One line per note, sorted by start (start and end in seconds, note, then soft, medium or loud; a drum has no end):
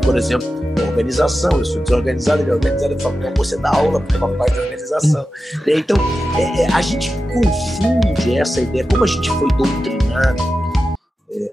0.00 0.33 D#2 medium
0.00 0.62 D#3 medium
0.00 2.57 C#4 medium
0.00 0.62 C#4 medium
0.00 2.58 D#4 medium
0.00 0.62 D#4 medium
0.00 2.59 F#4 medium
0.00 0.60 A#4 medium
0.00 0.80 C#5 medium
0.00 kick loud
0.00 closed hi-hat medium
0.05 2.60 A#5 medium
0.40 closed hi-hat medium
0.61 1.04 D#2 medium
0.61 0.76 C#4 soft
0.61 0.76 D#4 soft
0.61 0.77 A#4 medium
0.75 0.98 D#3 medium
0.75 0.99 C#4 medium
0.75 0.99 D#4 medium
0.75 0.97 A#4 medium
0.75 1.16 B4 loud
0.75 snare loud
0.75 closed hi-hat medium
0.98 1.15 D#4 soft
0.98 1.14 A#4 soft
1.02 1.13 C#4 soft
1.13 1.44 C#2 medium
1.13 1.36 D#3 medium
1.13 1.37 C#4 medium
1.13 1.37 D#4 medium
1.13 1.54 B4 medium
1.13 closed hi-hat medium
1.17 1.35 A#4 medium
1.36 1.75 C#4 soft
1.36 1.73 D#4 soft
1.36 1.71 A#4 soft
1.51 1.81 D#2 medium
1.51 2.60 A#4 medium
1.51 kick medium
1.51 closed hi-hat medium
1.72 1.88 D#4 soft
1.72 1.88 A#4 soft
1.76 1.87 C#4 soft
1.86 2.18 D#2 medium
1.86 2.23 D#3 medium
1.86 2.24 C#4 medium
1.86 2.25 D#4 medium
1.86 kick medium
1.86 closed hi-hat medium
1.91 2.26 A#4 medium
2.25 2.55 F#2 medium
2.25 2.62 D#3 medium
2.25 2.61 C#4 medium
2.25 2.63 D#4 medium
2.25 2.63 A#4 medium
2.25 snare loud
2.25 closed hi-hat medium
2.60 3.22 F#1 medium
2.60 2.98 F#3 medium
2.60 4.43 C#4 medium
2.60 2.99 C#4 medium
2.60 4.43 E4 medium
2.60 3.00 E4 medium
2.60 4.44 G#4 medium
2.60 kick loud
2.60 closed hi-hat medium
2.65 3.00 B4 medium
2.65 4.45 B4 medium
2.65 4.16 C#5 medium
2.99 3.59 F#3 medium
2.99 3.59 C#4 medium
2.99 3.58 E4 medium
2.99 3.56 B4 medium
2.99 closed hi-hat medium
3.36 kick medium
3.36 closed hi-hat medium
3.57 4.00 F#1 loud
3.57 3.72 C#4 soft
3.57 3.73 E4 soft
3.57 3.73 B4 medium
3.73 3.95 F#3 medium
3.73 3.96 C#4 medium
3.73 3.95 E4 loud
3.73 3.93 B4 loud
3.73 snare loud
3.73 closed hi-hat medium
3.94 4.09 C#4 soft
3.94 4.11 E4 soft
3.94 4.10 B4 medium
4.09 4.40 F#1 medium
4.09 4.32 F#3 medium
4.09 4.33 C#4 medium
4.09 4.32 E4 medium
4.09 kick medium
4.09 closed hi-hat medium
4.13 4.30 B4 medium
4.13 4.47 B4 medium
4.31 4.49 C#4 soft
4.31 4.48 E4 soft
4.31 4.47 B4 soft
4.48 5.56 B4 medium
4.48 kick loud
4.48 crash medium
5.93 6.43 E1 loud
5.93 8.85 D#3 medium
5.93 6.17 E3 medium
5.93 6.17 B3 medium
5.93 6.18 D#4 medium
5.93 8.86 F#4 medium
5.93 6.04 G4 soft
5.93 6.16 G#4 medium
5.93 kick loud
5.93 crash loud
5.98 8.88 B4 medium
5.98 6.35 B5 loud
6.03 8.90 G#4 medium
6.17 6.33 B3 soft
6.17 6.33 D#4 medium
6.17 6.32 G#4 medium
6.31 6.55 E3 medium
6.31 6.55 B3 medium
6.31 6.53 D#5 medium
6.31 7.45 G#5 loud
6.31 clap medium
6.31 closed hi-hat medium
6.36 6.55 D#4 medium
6.36 6.53 G#4 medium
6.54 7.39 G#1 medium
6.54 6.69 D#4 soft
6.54 6.69 G#4 medium
6.58 6.68 B3 soft
6.68 7.03 E3 medium
6.68 7.05 B3 medium
6.68 7.06 D#4 medium
6.68 7.07 G#4 medium
6.68 snare loud
6.68 clap medium
6.68 closed hi-hat medium
6.91 7.05 C#5 medium
7.04 7.27 E3 medium
7.04 7.28 B3 medium
7.04 7.28 D#4 medium
7.04 closed hi-hat medium
7.09 7.26 G#4 medium
7.27 7.67 B3 soft
7.27 7.65 D#4 medium
7.27 7.62 G#4 medium
7.27 7.43 B4 medium
7.43 7.72 E1 loud
7.43 7.64 D#5 medium
7.43 7.82 G#5 loud
7.43 kick medium
7.43 closed hi-hat medium
7.64 8.02 D#4 soft
7.64 8.00 G#4 soft
7.64 snare soft
7.68 8.04 B3 soft
7.80 8.39 E2 medium
7.80 8.51 E5 medium
7.80 closed hi-hat medium
8.01 8.16 B3 soft
8.01 8.17 D#4 soft
8.01 8.16 G#4 medium
8.01 8.16 C#5 medium
8.01 kick loud
8.17 8.50 E3 medium
8.17 8.52 B3 medium
8.17 8.55 G#4 medium
8.17 snare loud
8.17 clap medium
8.17 closed hi-hat medium
8.52 8.83 D#1 medium
8.52 8.75 E3 medium
8.52 8.76 B3 medium
8.52 8.76 D#4 medium
8.52 closed hi-hat medium
8.56 8.73 G#4 medium
8.75 8.89 B3 soft
8.75 8.89 D#4 soft
8.75 8.90 G#4 medium
8.89 9.38 E1 loud
8.89 9.12 E3 medium
8.89 9.12 B3 medium
8.89 10.95 D#4 medium
8.89 9.12 D#4 medium
8.89 10.95 F#4 medium
8.89 9.10 G#4 medium
8.89 10.95 G#4 medium
8.89 kick loud
8.89 closed hi-hat loud
8.94 10.95 B4 medium
8.94 9.31 D#6 loud
9.11 9.26 B3 soft
9.11 9.27 D#4 soft
9.11 9.27 G#4 medium
9.26 9.49 E3 medium
9.26 9.49 B3 medium
9.26 9.49 D#4 medium
9.26 9.48 D#5 medium
9.26 10.38 B5 loud
9.26 clap medium
9.26 closed hi-hat medium
9.30 9.47 G#4 medium
9.48 9.79 G#1 loud
9.48 9.63 B3 soft
9.48 9.64 D#4 medium
9.48 9.64 G#4 medium
9.48 kick medium
9.63 9.98 E3 medium
9.63 10.00 B3 medium
9.63 10.02 D#4 medium
9.63 10.02 G#4 medium
9.63 snare loud
9.63 clap medium
9.63 closed hi-hat medium
9.85 10.00 C#5 medium
10.00 10.30 E1 loud
10.00 10.22 E3 medium
10.00 10.23 B3 medium
10.00 10.23 D#4 medium
10.00 10.21 G#4 medium
10.00 kick medium
10.00 closed hi-hat medium
10.21 10.59 D#4 soft
10.21 10.58 G#4 medium
10.21 10.36 B4 medium
10.21 kick loud
10.26 10.61 B3 soft
10.36 10.67 E2 loud
10.36 10.58 D#5 medium
10.36 10.77 B5 loud
10.36 closed hi-hat loud
10.59 10.95 B3 soft
10.59 10.95 D#4 soft
10.59 10.94 G#4 medium
10.75 10.95 D#2 loud
10.75 10.95 G#5 loud
10.75 kick medium
10.75 closed hi-hat medium